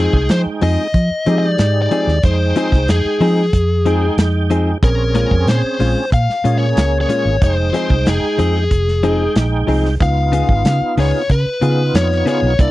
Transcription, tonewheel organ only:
0.00 0.87 G#3 medium
0.00 0.87 D#4 medium
0.00 0.87 G5 medium
1.27 2.19 G#3 medium
1.27 2.19 D#4 medium
1.27 2.19 G4 medium
2.24 3.46 G#3 medium
2.24 3.46 D#4 medium
2.24 3.46 G5 medium
3.86 4.78 G#3 medium
3.86 4.78 D#4 medium
3.86 4.78 G5 medium
4.83 6.05 C4 medium
4.83 6.05 C#4 medium
4.83 6.05 G#4 medium
6.45 7.37 A#3 medium
6.45 7.37 C#4 medium
6.45 7.37 G#4 medium
7.42 8.64 G#3 medium
7.42 8.64 D#4 medium
7.42 8.64 G5 medium
9.03 9.95 G#3 medium
9.03 9.95 D#4 medium
9.03 9.95 G5 medium
10.00 11.23 B3 medium
10.00 11.23 D#4 medium
10.00 11.23 F4 medium
11.62 12.54 B3 medium
11.62 12.54 D#4 medium
11.62 12.54 F4 medium
12.59 12.70 A#3 medium
12.59 12.70 D4 medium
12.59 12.70 E4 medium

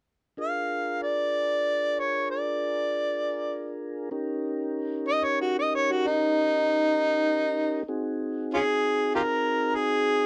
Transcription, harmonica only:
0.41 0.98 F5 medium
1.03 2.01 D5 medium
1.99 2.28 C#5 medium
2.31 3.80 D5 medium
5.09 5.26 D#5 medium
5.24 5.38 C#5 medium
5.41 5.54 F#4 medium
5.59 5.71 D#5 medium
5.75 5.93 C#5 medium
5.92 6.08 F#4 medium
6.07 7.87 D#4 loud
8.54 8.63 C#4 medium
8.54 8.60 F4 medium
8.54 9.13 G#4 medium
9.15 9.23 F4 medium
9.15 9.22 G4 medium
9.15 9.77 A#4 medium
9.75 10.26 G#4 medium

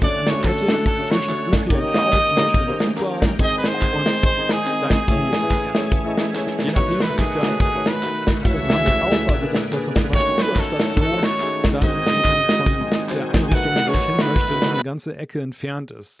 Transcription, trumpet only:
0.04 0.31 D5 medium
0.30 0.47 C#5 medium
0.46 0.86 A4 medium
0.86 1.13 A4 medium
1.11 1.53 C#5 medium
1.69 2.92 D#5 loud
3.43 3.57 D#5 loud
3.58 3.70 B4 medium
3.68 4.25 C5 loud
4.26 4.53 C5 loud
4.51 4.91 G#4 medium
4.92 6.31 G#4 medium
6.75 7.04 C#5 medium
7.02 7.20 B4 medium
7.18 7.61 G#4 medium
7.61 7.89 G#4 medium
7.87 8.29 B4 medium
8.47 9.68 E5 loud
10.15 10.43 C#5 loud
10.42 10.61 B4 medium
10.59 11.00 A4 medium
11.01 11.26 A4 medium
11.24 11.66 C#5 medium
11.85 13.07 D#5 loud
13.47 13.56 G#5 medium
13.54 13.90 F#5 loud
13.88 14.23 C#5 medium
14.22 14.71 B4 medium
14.73 14.82 B4 medium

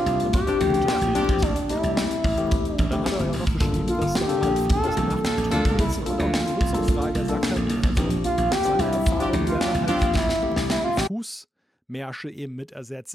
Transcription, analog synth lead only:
0.00 0.33 F4 loud
0.33 1.44 G4 loud
1.42 1.69 D4 loud
1.69 2.75 E4 loud
2.75 3.29 D4 loud
3.89 4.17 F4 loud
4.16 4.70 G4 loud
4.71 5.75 A4 loud
5.80 5.92 E4 loud
6.07 7.66 F4 loud
8.24 8.53 F4 loud
8.52 8.81 G4 loud
8.79 9.46 E4 loud
9.47 9.85 F4 loud
9.88 10.14 F4 loud
10.16 10.66 E4 loud
10.70 10.83 E4 loud
10.84 10.99 F4 medium
10.98 11.08 G4 loud

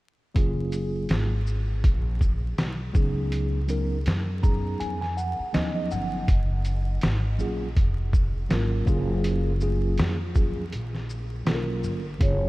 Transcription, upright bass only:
0.36 1.06 F#1 medium
1.10 1.80 G#1 medium
1.84 2.54 A#1 medium
2.58 2.93 B1 medium
2.95 4.02 C#2 medium
4.06 4.77 F#2 medium
4.81 5.36 F2 medium
5.39 muted upright bass stroke soft
5.55 5.90 D#2 medium
5.92 6.27 G1 medium
6.29 6.99 F#1 medium
7.03 7.38 G#1 medium
7.40 7.75 A#1 medium
7.77 8.47 F1 medium
8.51 8.86 G#1 medium
8.88 9.95 F#1 medium
9.99 10.69 F2 medium
10.73 11.43 A#1 medium
11.47 11.82 B1 medium
11.84 12.19 G1 medium
12.21 12.48 F#1 medium

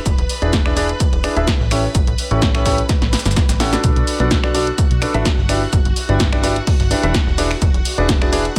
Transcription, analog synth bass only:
0.06 0.14 E1 medium
0.18 0.25 E1 medium
0.42 0.94 E1 medium
1.13 1.27 E1 medium
1.36 1.51 D1 medium
1.60 1.88 A1 medium
1.95 2.03 A1 loud
2.07 2.14 A1 medium
2.31 2.83 A1 medium
3.02 3.16 A1 medium
3.26 3.40 G1 medium
3.49 3.77 A1 loud
3.84 3.92 B1 loud
3.96 4.03 B1 medium
4.20 4.72 B1 medium
4.91 5.05 B1 medium
5.14 5.29 A1 medium
5.38 5.66 G1 medium
5.73 5.81 G1 loud
5.85 5.92 G1 medium
6.09 6.61 G1 medium
6.80 6.94 G1 medium
7.03 7.18 E1 medium
7.27 7.55 E1 medium
7.62 7.70 E1 loud
7.74 7.81 E1 medium
7.98 8.50 E1 medium

